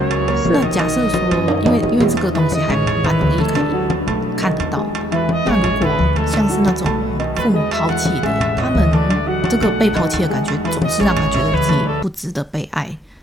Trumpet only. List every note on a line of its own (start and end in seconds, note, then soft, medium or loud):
0.00 0.60 C#5 medium
0.65 1.80 D#5 loud
2.38 2.53 B4 medium
2.55 2.73 D#5 loud
2.71 3.07 C#5 loud
3.06 3.42 B4 medium
3.41 3.92 A4 medium
5.15 5.34 B4 loud
5.32 5.51 D#5 loud
5.50 5.83 C#5 loud
5.84 6.19 B4 loud
6.17 6.68 A4 medium
7.38 7.46 B4 medium
7.55 7.71 D#5 medium
7.73 7.88 E5 loud
7.89 8.21 F#5 loud
8.25 8.62 E5 loud
8.60 8.96 D#5 medium
8.94 9.29 D5 medium
9.28 10.31 F#5 medium
10.67 10.75 B4 medium
10.84 11.02 D#5 loud
11.01 11.56 C#5 loud
11.54 11.87 B4 loud
11.88 12.03 A4 medium